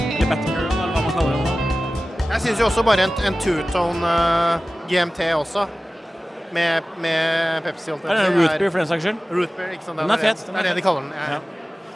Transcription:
Already playing: G2 D3 B3 D4 G4
0.10 D4, shekere
0.19 A2, kick, cross-stick, low agogo, shekere
0.23 C4
0.35 D4
0.46 C4 E4, closed hi-hat, high conga, shekere
0.58 E2 F4
0.70 A2 F#4, kick, cross-stick, low agogo, shekere
0.95 A2 B2 A4, closed hi-hat, high conga, low conga, shekere
1.07 F#4, cross-stick, high conga, low agogo
1.20 C2 C3 E3 G3 C4 E4 G4, kick, shekere
1.33 G#4, shekere
1.44 C4 A4, cross-stick, closed hi-hat, high conga, low agogo, shekere
1.58 C2 C5
1.69 kick, cross-stick, low agogo, shekere
1.83 shekere
1.93 E2, closed hi-hat, low conga, shekere
2.09 shekere
2.18 D2 D3, kick, cross-stick, low agogo, shekere
2.44 F#4, closed hi-hat, high conga, shekere
2.58 A1
2.69 A4, kick, cross-stick, low agogo, shekere
2.82 B4
2.93 A1 A3 C5, closed hi-hat, high conga, low conga, shekere
3.06 C#5, cross-stick, high conga, low agogo
3.18 G1 G2 D3 B3 D4 G4 B4, kick, shekere
3.33 A4, shekere
3.43 D4, muted clean electric guitar stroke, cross-stick, closed hi-hat, low agogo, shekere
3.57 G1 F#4
3.68 G4, kick, cross-stick, low agogo, shekere
3.81 F#4, shekere
3.93 E2 D3 E4, closed hi-hat, shekere
4.07 D4, shekere
4.18 A1 A2 C4, kick, cross-stick, low agogo, shekere
4.33 C#4
4.43 C4 D4, closed hi-hat, shekere
4.55 E2 E4
4.67 E4, kick, cross-stick, low agogo, shekere
4.92 A2 E3, closed hi-hat, shekere
5.05 cross-stick, low agogo
5.17 C2 C3, kick, shekere
5.21 E3 G3 C4 E4
5.31 shekere
5.42 C4, cross-stick, closed hi-hat, low agogo, shekere
5.55 C2 F#5, shekere
5.67 E5, kick, cross-stick, low agogo, shekere
5.81 D5, shekere
5.92 A1 E3, closed hi-hat, shekere
6.02 F#5
6.06 shekere
6.17 D2 D3 C5, kick, cross-stick, low agogo, shekere
6.31 B4, shekere
6.42 A4, closed hi-hat, shekere
6.54 A1 F#4 G4, shekere
6.67 F#4, kick, cross-stick, low agogo, shekere
6.80 shekere
6.92 D3 A3, closed hi-hat, shekere
7.05 kick, cross-stick, low agogo

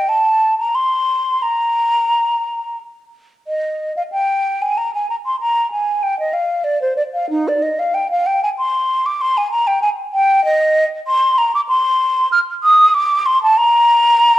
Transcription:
Already playing: G5
0.09 A5
0.59 A#5
0.75 C6
1.42 A#5
3.47 D#5
3.96 F5
4.12 G5
4.62 G#5
4.77 A#5
4.94 G#5
5.09 A#5
5.26 C6
5.40 A#5
5.72 G#5
6.03 G5
6.19 D#5
6.33 F5
6.64 D5
6.81 C5
6.96 D5
7.13 F5
7.30 D#4
7.48 D5
7.62 D#5
7.79 F5
7.94 G5
8.11 F5
8.26 G5
8.43 G#5
8.58 C6
9.06 D6
9.21 C6
9.37 G#5
9.51 A#5
9.67 G5
9.82 G#5
10.13 G5
10.44 D#5
11.07 C6
11.38 A#5
11.54 D6
11.68 C6
12.32 F6
12.63 D#6
12.94 D6
13.26 C6
13.43 A5
13.57 A#5

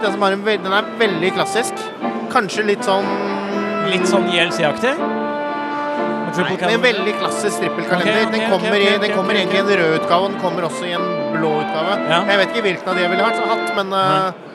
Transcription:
0.02 C2 C3 E3 G3 C4 E4 G4 G5
0.52 G1 G2 C3 E3 G3 C4 E4 G4
0.78 E4 E5
1.02 C2 C3 G3 A3 F4 G4 F5
1.26 G4 G5
1.52 C2 C3 G3 A3 F4 G4
1.75 A4 A5
2.01 D2 D3 F3 A#3 D4 F4 G4 G5
2.51 D2 D3 F3 A#3 D4 F4
2.77 B3 B4
3.01 E2 D3 E3 G#3 B3 D4 E4
3.26 D4 D5
3.50 B1 B2 D3 G#3 B3 D4 E4 E5
3.54 E4
3.98 A1 A2 D3 F3 A3 D4 F4 F5
4.48 A1 A2 C#3 G3 A3 C#4 E4 G4 E5
4.97 D2 D3 F3 A3 D4 F4 D5
5.47 A1 A2 D3 F3 A3 D4 F4
5.97 D2 D3 F3 A3 D4 F4
6.47 A1 A2 D3 F3 A3 D4 F4
6.72 C4 C5
6.97 D2 D3 F3 A3 D4 F4 D5
7.21 A1 A2 D3 F3 A3 D4 F4
7.34 E4 E5
7.47 D4 D5
7.86 F4 F5
7.97 C#2 C#3 E3 A3 C#4 E4 E5
8.01 E4
8.35 D4 D5
8.48 C#4 C#5
8.71 D4 D5
8.98 D2 D3 F#3 A3 D4 F#4
9.20 A1 A2 D3 F#3 A3 D4 F#4
9.95 G1 G2 D3 G3 A#3 D4 G4
10.69 C4 C5
10.94 D2 D3 E3 A3 D4 E4 A4 D5
11.17 A1 A2 E3 A3 D4 E4
11.21 A4
11.30 E4 E5
11.43 G4 G5
11.80 F4 F5
11.89 E2 E3 G#3 B3 D4 E4 E5
11.93 G#4
12.90 A1 A2 F3 A3 D4 F4 A4 F5
13.13 A1 A2 F3 A3 D4 F4
13.17 A4

